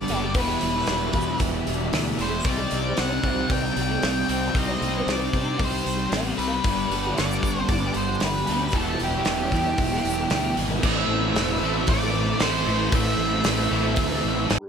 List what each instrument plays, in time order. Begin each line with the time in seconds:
Already playing: distorted electric guitar G2 D3, overdriven electric guitar G2 D3 G3 B3 D4, analog synth pad B3 G4 F#5, lead electric guitar D5
0.08 fingered electric bass F#1, distorted electric guitar D3 G3, open hi-hat
0.13 distorted electric guitar G2
0.34 fingered electric bass E1, distorted electric guitar E2 B2 E3, overdriven electric guitar E3 G3 B3 E4, analog synth pad D4 E5, kick, open hi-hat
0.38 lead electric guitar B4
0.61 fingered electric bass E1, distorted electric guitar B2 E3, open hi-hat
0.87 fingered electric bass E1, distorted electric guitar E2 B2 E3, snare, open hi-hat
1.13 fingered electric bass E2, distorted electric guitar B2 E3, kick, open hi-hat
1.40 fingered electric bass E1, distorted electric guitar E2 B2 E3, kick, open hi-hat
1.66 fingered electric bass E1, distorted electric guitar B2 E3, open hi-hat
1.92 fingered electric bass D2, distorted electric guitar E2 B2 E3, snare, open hi-hat
2.17 fingered electric bass E1, distorted electric guitar B2 E3, lead electric guitar C5, open hi-hat
2.22 distorted electric guitar E2
2.44 fingered electric bass C2, distorted electric guitar C3 G3 C4, overdriven electric guitar C3 G3, analog synth pad C4 D#4 D5, lead electric guitar D5, kick, open hi-hat
2.48 overdriven electric guitar C4 D#4
2.70 fingered electric bass C2, distorted electric guitar G3 C4, open hi-hat
2.96 fingered electric bass C2, distorted electric guitar C3 G3 C4, lead electric guitar F#5, snare, open hi-hat
3.23 fingered electric bass C2, distorted electric guitar G3 C4, kick, open hi-hat
3.49 fingered electric bass C2, distorted electric guitar C3 G3 C4, lead electric guitar G5, kick, open hi-hat
3.74 fingered electric bass C2, distorted electric guitar G3 C4, open hi-hat
4.01 fingered electric bass C2, distorted electric guitar C3 G3 C4, snare, open hi-hat
4.27 fingered electric bass C2, distorted electric guitar G3 C4, lead electric guitar G5, open hi-hat
4.32 distorted electric guitar C3
4.53 fingered electric bass C2, distorted electric guitar C3 G3 C4, analog synth pad C5, kick, open hi-hat
4.58 lead electric guitar D#5
4.80 fingered electric bass C2, distorted electric guitar G3 C4, open hi-hat
5.05 fingered electric bass C2, distorted electric guitar C3 G3 C4, snare, open hi-hat
5.12 lead electric guitar D5
5.32 fingered electric bass C3, distorted electric guitar G3 C4, kick, open hi-hat
5.59 fingered electric bass C2, distorted electric guitar C3 G3 C4, kick, open hi-hat
5.64 lead electric guitar C5
5.85 fingered electric bass C2, distorted electric guitar G3 C4, open hi-hat
6.10 fingered electric bass A1, distorted electric guitar C3 G3 C4, snare, open hi-hat
6.37 fingered electric bass C2, distorted electric guitar C3 G3 C4, lead electric guitar B4, open hi-hat
6.63 fingered electric bass G1, distorted electric guitar G2 D3 G3, overdriven electric guitar G2 D3 G3, analog synth pad B3 G4 F#5, kick, open hi-hat
6.67 overdriven electric guitar B3 D4
6.89 fingered electric bass G1, distorted electric guitar D3 G3, open hi-hat
7.15 fingered electric bass G1, distorted electric guitar G2 D3 G3, lead electric guitar D5, snare, open hi-hat
7.43 fingered electric bass G1, distorted electric guitar D3 G3, kick, open hi-hat
7.69 fingered electric bass G1, distorted electric guitar G2 D3 G3, lead electric guitar D5, kick, open hi-hat
7.94 fingered electric bass G1, distorted electric guitar D3 G3, lead electric guitar C5, open hi-hat
8.20 fingered electric bass G1, distorted electric guitar G2 D3 G3, lead electric guitar B4, snare, open hi-hat
8.47 fingered electric bass D2, distorted electric guitar D3 G3, open hi-hat
8.52 distorted electric guitar G2
8.72 fingered electric bass E1, distorted electric guitar E2 B2 E3, overdriven electric guitar E3 G3 B3, analog synth pad D4 E5, lead electric guitar A4, kick, open hi-hat
8.76 overdriven electric guitar E4
9.00 fingered electric bass E1, distorted electric guitar B2 E3, open hi-hat
9.04 lead electric guitar G4
9.25 fingered electric bass E1, distorted electric guitar E2 B2 E3, snare, open hi-hat
9.52 fingered electric bass E2, distorted electric guitar B2 E3, kick, open hi-hat
9.78 fingered electric bass E1, distorted electric guitar E2 B2 E3, kick, open hi-hat
10.05 fingered electric bass E1, distorted electric guitar B2 E3, open hi-hat
10.30 fingered electric bass D2, distorted electric guitar E2 B2 E3, snare, open hi-hat
10.57 fingered electric bass G#1, distorted electric guitar B2 E3, open hi-hat
10.61 distorted electric guitar E2
10.82 fingered electric bass A1, overdriven electric guitar A2 E3 A3 C4 E4, distorted electric guitar A2 E3 A3, analog synth pad A4 C5 B5, lead electric guitar E5, kick, crash
11.08 fingered electric bass A1
11.35 fingered electric bass E1, distorted electric guitar A2 E3, overdriven electric guitar E3 A3 C4 E4, snare, open hi-hat
11.39 distorted electric guitar A3
11.62 fingered electric bass A1, distorted electric guitar A2 E3 A3, overdriven electric guitar A3 C4 E4
11.87 fingered electric bass A1, lead electric guitar D5, kick, open hi-hat
12.40 fingered electric bass A1, overdriven electric guitar A2 E3 A3 C4 E4, distorted electric guitar A2 E3 A3, lead electric guitar C5, snare, open hi-hat
12.66 fingered electric bass A1, distorted electric guitar E3 A3, overdriven electric guitar A3 C4 E4
12.92 fingered electric bass A1, overdriven electric guitar A2 E3 A3 C4 E4, distorted electric guitar A2 E3 A3, lead electric guitar E5, kick, open hi-hat
13.19 fingered electric bass A1
13.44 fingered electric bass A1, distorted electric guitar A2 E3 A3, overdriven electric guitar E3 A3 C4 E4, snare, open hi-hat
13.70 fingered electric bass A1, distorted electric guitar A2 E3 A3, overdriven electric guitar A3 C4 E4
13.96 fingered electric bass D2, kick, open hi-hat
14.25 fingered electric bass A1
14.47 fingered electric bass A1, overdriven electric guitar A2 E3 A3 C4, distorted electric guitar A2 E3, snare, open hi-hat
14.52 distorted electric guitar A3, overdriven electric guitar E4